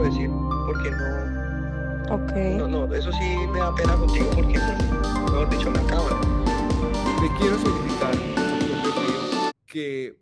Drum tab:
HH |----------------|----------------|xxoxx-oxx-oxx-ox|xxoxx-oxx-oxx-ox|
SD |----------------|----------------|o--o--o-o-----o-|o-----o-o--o--o-|
BD |----------------|----------------|o---o---o---o---|o---o---o---o---|

HH |xxoxx-oxx-oxx-ox|
SD |o-o-o-o-o-o-o-o-|
BD |o---o---o---o---|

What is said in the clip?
decir porque no. Ok. No, no, eso sí me da pena contigo porque, mejor dicho, me acaban. Le quiero solicitar, doctor del Río, que